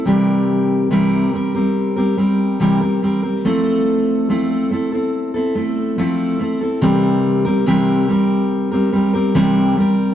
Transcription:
X:1
M:4/4
L:1/16
Q:1/4=71
K:Cmix
V:1 name="Steel-string acoustic guitar"
[C,E,G,CGB]4 [C,E,G,CGB]2 [G,CGB] [G,CGB]2 [G,CGB] [G,CGB]2 [C,E,G,CGB] [G,CGB] [G,CGB] [G,CGB] | [F,A,CEA]4 [F,A,CEA]2 [A,CEA] [CEA]2 [CEA] [A,CEA]2 [F,A,CEA]2 [A,CEA] [CEA] | [C,E,G,CGB]3 [G,CGB] [C,E,G,CGB]2 [G,CGB]3 [G,CGB] [G,CGB] [G,CGB] [C,E,G,CGB]2 [G,CGB]2 |]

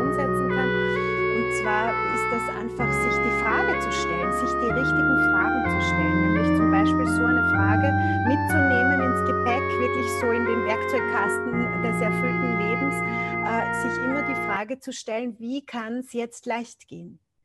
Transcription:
X:1
M:3/4
L:1/16
Q:1/4=62
K:Bmix
V:1 name="Oboe"
d2 B2 c3 B A3 z | [K:Bbm] A3 _c d2 e2 f3 =g | c3 =d e2 f2 =g3 =a | g2 e2 d3 B c2 B2 |
A8 B2 A2 |]
V:2 name="Harp"
[B,,,B,F] F G F A F B, F A F B, F | [K:Bbm] D,, F =G F A F _C F E,, F G F | F,, E F E =G E =A, E =G,, =D _F D | G,, G A G A G B, G A G B, G |
B,,, F G F B F B, F B F B, F |]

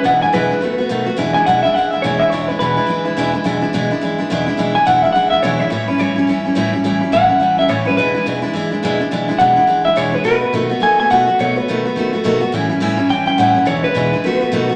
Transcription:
X:1
M:4/4
L:1/8
Q:"Swing" 1/4=212
K:Emix
V:1 name="Clean electric guitar"
f g B6 | z g f e f e c e | c B B6 | z8 |
z g f e f e c e | c B c6 | z2 f3 e c B | B2 z6 |
z2 f3 e c B | B2 z2 g g f2 | c B6 z | z4 =g g f2 |
c B6 z |]
V:2 name="Steel-string acoustic guitar"
[E,,B,,E,G,DE] [E,G,DE] [E,,B,,E,G,DE] [E,G,DE] [^D,A,B,F] [A,B,F] [B,,D,A,B,F] [A,B,F] | [E,,B,,E,G,DE] [E,G,DE] [E,,B,,E,G,DE] [E,G,DE] [E,G,DE] [E,G,DE] [E,,B,,E,G,DE] [E,G,DE] | [E,,B,,E,G,DE] [E,G,DE] [E,,B,,E,G,DE] [E,G,DE] [E,G,DE] [E,G,DE] [E,,B,,E,G,DE] [G,DE] | [E,,B,,E,G,DE] [E,G,DE] [E,,B,,E,G,DE] [E,G,DE] [E,G,DE] [E,G,DE] [E,,B,,E,G,DE] [E,G,DE] |
[E,,B,,E,G,DE] [E,G,DE] [E,,B,,E,G,DE] [E,G,DE] [E,G,DE] [E,G,DE] [E,,B,,E,G,DE] [E,G,DE] | [A,,E,=G,CE] [G,CE] [A,,E,G,CE] [G,CE] [E,G,CE] [G,CE] [A,,E,G,CE] [G,CE] | [A,,E,=G,CE] [G,CE] [A,,E,G,CE] [G,CE] [E,G,CE] [G,CE] [A,,E,G,CE] [G,CE] | [E,,B,,E,G,DE] [E,G,DE] [E,,B,,E,G,DE] [E,G,DE] [E,G,DE] [E,G,DE] [E,,B,,E,G,DE] [E,G,DE] |
[E,,B,,E,G,DE] [E,G,DE] [E,,B,,E,G,DE] [E,G,DE] [E,G,DE] [E,G,DE] [E,,B,,E,G,DE] [E,G,DE] | [B,,^D,A,B,F] [A,B,F] [B,,D,A,B,F] [A,B,F] [D,A,B,F] [A,B,F] [B,,D,A,B,F] [A,B,F] | [B,,^D,A,B,F] [A,B,F] [B,,D,A,B,F] [A,B,F] [D,A,B,F] [A,B,F] [B,,D,A,B,F] [A,B,F] | [A,,E,=G,CE] [G,CE] [A,,E,G,CE] [G,CE] [E,G,CE] [G,CE] [A,,E,G,CE] [G,CE] |
[E,,B,,E,G,DE] [E,G,DE] [E,,B,,E,G,DE] [E,G,DE] [^D,A,B,F] [A,B,F] [B,,D,A,B,F] [A,B,F] |]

